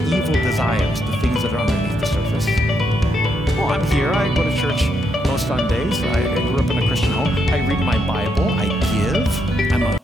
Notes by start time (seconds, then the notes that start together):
Already playing: E2 G2 B3 D4 F#4 A4
0.00 floor tom
0.11 D3 D5, mid tom
0.24 B4
0.34 A1 A2 D3 G3 D4 E4 G4, kick, floor tom
0.56 G3 E5, mid tom
0.69 C#5
0.79 A1 D4 D5, kick, floor tom
1.01 F#4 B4
1.13 C#5, floor tom
1.24 E2 D4, kick
1.36 B4
1.45 D3, floor tom
1.59 D5
1.68 A1 G3 E5, kick, snare
1.79 floor tom
1.90 D3, mid tom
2.03 D5
2.12 A1 A2 B4, kick, floor tom
2.25 C#5
2.35 G3 B4, mid tom
2.47 G4
2.57 A1 B3, kick, floor tom
2.69 D4 D5
2.80 F#4 B4, mid tom
2.91 floor tom
3.02 A1 D4, kick, mid tom
3.14 A4
3.25 D3 B4, floor tom
3.47 A1 G3 A4, kick, snare
3.69 D3 D5, mid tom
3.80 B4, floor tom
3.91 B1 B2 F#4, kick, floor tom
4.14 G3 D5, mid tom
4.25 A3 B4
4.36 B1 C#4 D5, kick, floor tom
4.58 F#4 B4
4.70 D5, floor tom
4.81 F#2 C#4, kick
4.92 B4
5.03 D3, floor tom
5.14 D5
5.25 B1 G3 E5, kick, snare
5.35 A3, floor tom
5.47 D3, mid tom
5.59 D5
5.69 B1 B2 B4, kick, floor tom
5.81 C#5
5.91 G3 B4, mid tom
6.02 A3 F#4
6.14 B1 B3, kick, floor tom
6.25 C#4 D5
6.35 E4 B4, mid tom
6.47 F#4, floor tom
6.58 B1 B3, kick, mid tom
6.69 C#4 A4
6.81 A2 B4, floor tom
7.03 C#2 G2 A4, kick, snare
7.14 floor tom
7.25 F#1 F#2 C#5, mid tom
7.37 A4
7.48 A3 F#4, kick, floor tom
7.70 C#4 C#5, mid tom
7.82 A4
7.92 F#1 F#4 C#5, kick, floor tom
8.15 C#4 A4
8.26 C#5, floor tom
8.37 C#2 F#3, kick
8.49 A4
8.59 A3, floor tom
8.70 C#5
8.81 F#1 F#3 E5, kick, snare
8.93 floor tom
9.04 F#2, mid tom
9.15 D5
9.26 G1 G2 B4, kick, floor tom
9.37 C#5
9.48 B3 B4, mid tom
9.59 G4
9.70 G1 E4, kick, floor tom
9.81 D5
9.92 A4 B4, mid tom